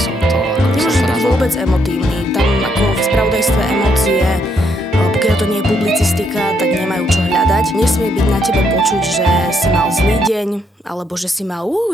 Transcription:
0.08 A#3 E4 G4 C5, muted upright bass stroke
0.22 E2 G3 A#3 E4 G4 C5
0.44 A#3 E4 G4 C5, muted upright bass stroke
0.57 G2 C3 G3 A#3 C4 A4
0.61 E4 G4
0.79 C4 E4 G4 A4, muted upright bass stroke
0.84 A#3
0.93 F2 F3 C4 D#4 F4 A4
1.17 C4 D#4 A4, muted upright bass stroke
1.30 D#2 F3 C4 D#4 A4
1.53 C4 D#4 A4, muted upright bass stroke
1.66 C2 F3 C4 D#4 A4
1.89 C4 D#4 A4, muted upright bass stroke
2.02 A1 F3 C4 D#4 A4
2.24 C4 D#4 A4, muted upright bass stroke
2.39 C2 C3 G3 A#3 E4 G4 A#4 D5
2.61 A#3 E4 G4 A#4 D5, muted upright bass stroke
2.74 G1 C3 G3 A#3 E4 G4 A#4 D5
2.97 A#3 E4 G4 C5, muted upright bass stroke
3.10 A1 G3 A#3 E4 G4 C5
3.33 A#3 E4 G4 C5, muted upright bass stroke
3.47 A#1 C3 G3 A#3 C4 E4 G4 A4
3.70 A#3 C4 E4 G4 A4, muted upright bass stroke
3.83 C2 C3 G3 A#3 C4 E4 G4 A4
4.06 A#3 E4 G4 C5
4.20 D2 C3 G3 A#3 E4 G4
4.42 A#3 E4 G4, muted upright bass stroke
4.56 E2 G3 A#3 E4 G4
4.78 A#3 E4 G4, muted upright bass stroke
4.93 G2 C3 G3 A#3 E4 G4 A4
5.14 A#3 E4 G4 C5, muted upright bass stroke
5.28 F2 F3 C4 D#4 A4 D5
5.50 C4 D#4 A4, muted upright bass stroke
5.64 A2 F3 C4 D#4 A4 F5
5.87 C4 D#4 A4 F5, muted upright bass stroke
6.00 F2 F3 C4 D#4 A4
6.23 C4 D#4 A4, muted upright bass stroke
6.36 G2 F3 C4 D#4 A4
6.58 C4 D#4 A4 C5, muted upright bass stroke
6.72 A2 F3 C4 D#4 A4 D5
6.94 C4 D#4 A4, muted upright bass stroke
7.08 F2 F3 C4 D#4 A4 F5
7.30 C4 D#4 A4 A5, muted upright bass stroke
7.45 D#2 F3 C4 D#4 A4
7.67 C4 D#4 A4, muted upright bass stroke
7.81 D2 F3 C4 D#4 A4
8.04 C4 D#4 A4, muted upright bass stroke
8.18 C2 C3 G3 A#3 E4 G4
8.39 A#3 E4 G4 G5, muted upright bass stroke
8.53 A#1 C3 G3 A#3 E4 G4 D5
8.65 E5
8.76 A#3 E4 G4 A5, muted upright bass stroke
8.90 C2 G3 A#3 E4 G4 G5
9.02 D5
9.12 A#3 E4 G4 E5
9.25 E2 C3 G3 A#3 E4 G4 A5
9.38 G5
9.48 A#3 E4 G4 D5, muted upright bass stroke
9.62 G1 G2 D3 F3 B3 D4 G4 E5
9.74 A5
9.84 F3 B3 D4 G4 G5, muted upright bass stroke
9.97 B1 G2 D3 F3 B3 D4 G4 D5
10.09 E5
10.20 F3 B3 D4 G4 A5, muted upright bass stroke

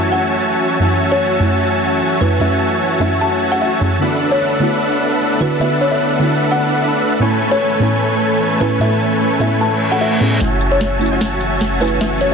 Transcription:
Already playing: F#2 E3 A3 C#4 E4 F#4 C#5 E5 G#5 A5, downlifter
0.12 F#5
0.79 F#2 A3 C#4 E4 F#4 C#5 E5 G#5 A5
1.12 C#5
1.39 F#2 A3 C#4 E4
2.20 F#2 A3 C#4 E4 G#4 B4
2.39 F#2 A3 C#4 E4 E5
2.99 F#2 A3 C#4 E4 E5
3.21 A5
3.52 F#5
3.61 E5
3.80 F#2 A3 C#4 E4 G#4
3.99 D3 A3 B3 D4 E4 A4 B4 E5 F#5
4.03 F#4
4.31 C#5
4.59 D3 A3 B3 E4
4.63 F#4
5.40 D3 A3 B3 E4 F#4 B4
5.59 D3 A3 B3 E4 F#4 E5
5.81 C#5
5.91 E5
6.19 D3 A3 B3 E4 F#4
6.51 F#5
7.19 A2 E3 A3 B3 C#4 E4 A4 B4 C#5 G#5
7.23 G#5
7.51 C#5
7.79 A2 B3 C#4 E4
7.83 G#5
8.60 A2 B3 C#4 E4 G#4 B4
8.79 A2 B3 C#4 E4 E5
8.83 G#5
9.39 A2 B3 C#4 E4 E5 G#5
9.61 A5, reverse cymbal
9.92 F#5
10.01 E5
10.20 A2 B3 C#4 E4 G#4
10.39 F#1 E3 A3 C#4 E4 F#4 C#5 E5 G#5 A5, snare, closed hi-hat, riser
10.61 closed hi-hat
10.72 C#5
10.81 snare, closed hi-hat
10.99 A3 C#4 E4, closed hi-hat
11.06 closed hi-hat
11.11 F#4 C#5 E5 G#5 A5
11.21 snare, closed hi-hat
11.41 closed hi-hat
11.61 snare, closed hi-hat
11.80 A3 C#4 E4 G#4 B4, closed hi-hat
11.85 closed hi-hat
11.88 closed hi-hat
11.99 A3 C#4 F#4 C#5 E5 G#5 A5, snare, closed hi-hat
12.21 C#5, closed hi-hat

